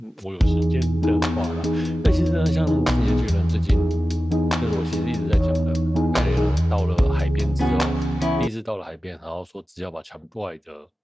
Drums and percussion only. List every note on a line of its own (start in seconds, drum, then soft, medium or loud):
0.41 kick loud
0.41 closed hi-hat medium
0.62 closed hi-hat soft
0.82 closed hi-hat medium
1.03 closed hi-hat soft
1.23 clap loud
1.23 closed hi-hat medium
1.44 closed hi-hat soft
1.64 closed hi-hat medium
1.85 closed hi-hat soft
2.05 kick loud
2.05 closed hi-hat medium
2.26 closed hi-hat soft
2.46 closed hi-hat medium
2.67 closed hi-hat soft
2.87 clap loud
2.87 closed hi-hat medium
3.08 closed hi-hat soft
3.28 closed hi-hat medium
3.49 closed hi-hat soft
3.70 kick loud
3.70 closed hi-hat medium
3.91 closed hi-hat soft
4.11 closed hi-hat medium
4.32 closed hi-hat soft
4.52 clap loud
4.52 closed hi-hat medium
4.73 closed hi-hat soft
4.93 closed hi-hat medium
5.14 closed hi-hat soft
5.33 kick loud
5.33 closed hi-hat medium
5.55 closed hi-hat soft
5.75 closed hi-hat medium
5.96 closed hi-hat soft
6.16 clap loud
6.16 closed hi-hat medium
6.37 closed hi-hat soft
6.57 closed hi-hat medium
6.78 closed hi-hat soft
6.98 kick loud
6.98 closed hi-hat medium
7.19 closed hi-hat soft
7.39 closed hi-hat medium
7.61 closed hi-hat soft
7.80 clap loud
7.80 closed hi-hat medium
8.02 closed hi-hat soft
8.22 closed hi-hat medium
8.43 closed hi-hat soft